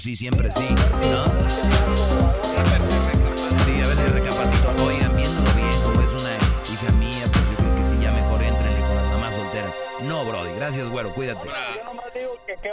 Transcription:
0.32 fm bass C2, string section G4, kick, closed hi-hat
0.56 upright piano C4 G4 A#4 D#5, open hi-hat
0.69 fm bass C2, string section C5, closed hi-hat
0.79 kick, clap, closed hi-hat
0.93 upright piano C4 G4 A#4 D#5
1.03 fm bass G1, tenor saxophone C4, open hi-hat
1.16 string section F5 A#5, closed hi-hat
1.26 fm bass C2, upright piano C4 G4 A#4 D#5, kick, closed hi-hat
1.40 kick
1.50 open hi-hat
1.63 fm bass C2, closed hi-hat
1.72 upright piano C4 G4 A#4 D#5, kick, clap, closed hi-hat
1.87 fm bass C2, tenor saxophone C4
1.96 open hi-hat
2.10 upright piano C4 G4 A#4 D5, closed hi-hat
2.20 fm bass F2, kick, closed hi-hat
2.43 upright piano C4 F4 A4 D#5, open hi-hat
2.57 fm bass F2, tenor saxophone A3, closed hi-hat
2.66 tenor saxophone A3, kick, clap, closed hi-hat
2.77 upright piano C4 F4 A4 D#5, string section A5
2.90 fm bass C2, tenor saxophone A3, open hi-hat
3.04 closed hi-hat
3.14 fm bass F2, upright piano C4 F4 A4 D#5, kick, closed hi-hat
3.37 open hi-hat
3.51 fm bass F2, closed hi-hat
3.60 upright piano C4 F4 A4 D#5, kick, clap, closed hi-hat
3.74 fm bass C2
3.84 open hi-hat
3.98 tenor saxophone G3, upright piano C4 G4 A#4 D5, closed hi-hat
4.07 fm bass C2, kick, closed hi-hat
4.31 upright piano C4 G4 A#4 D#5, open hi-hat
4.45 fm bass C2, closed hi-hat
4.54 kick, clap, closed hi-hat
4.63 string section A#5
4.68 upright piano C4 G4 A#4 D#5
4.78 fm bass G1, tenor saxophone C4, open hi-hat
4.91 closed hi-hat
5.01 fm bass C2, upright piano C4 G4 A#4 D#5, kick, closed hi-hat
5.15 kick
5.24 open hi-hat
5.38 fm bass C2, closed hi-hat
5.47 upright piano C4 G4 A#4 D#5, kick, clap, closed hi-hat
5.62 fm bass A#1, tenor saxophone C4
5.71 open hi-hat
5.85 upright piano A#3 F4 A4 C5, tenor saxophone C4, closed hi-hat
5.95 tenor saxophone C4, kick, closed hi-hat
6.18 open hi-hat
6.25 string section A5
6.32 closed hi-hat
6.41 kick, clap, closed hi-hat
6.65 open hi-hat
6.79 closed hi-hat
6.89 kick, closed hi-hat
7.12 open hi-hat
7.26 kick, closed hi-hat
7.35 kick, clap, closed hi-hat
7.59 fm bass C2, upright piano C4 G4 A#4 D#5, string section G4, kick
7.67 string section C5
7.98 string section F5
8.04 string section A#5

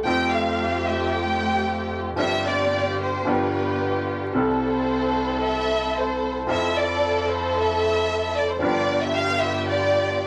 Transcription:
0.04 double bass F2, upright piano F2 F3 A3 C4, string section A3 F4 G4, violin section G5
0.09 upright piano G4
0.31 violin section F5
0.85 violin section E5
1.11 violin section G5
2.16 double bass G1, upright piano G1 G2 F3 C4 D4, string section C4 F4 G4, violin section E5
2.21 upright piano G4
2.47 violin section D5
3.02 violin section C5
3.25 double bass G1, upright piano G1 G2 F3 B3 D4 G4, string section B3 F4 G4
3.29 violin section B4
4.33 double bass C2, upright piano C2 C3 G3 C4 E4 A4, string section C4 E4 A4
4.63 violin section C5
5.45 violin section E5
5.97 violin section C5
6.48 upright piano F2 F3 C4 E4 A4, double bass F2, string section E4 A4, violin section E5
6.78 violin section D5
7.30 violin section C5
7.59 violin section E5
8.37 violin section D5
8.50 violin section C5
8.60 double bass G1, upright piano G1 G2 F3 B3 D4, string section B3 F4 G4, violin section D5
8.64 upright piano G4
9.02 violin section E5
9.16 violin section F5
9.40 violin section E5
9.68 violin section D5

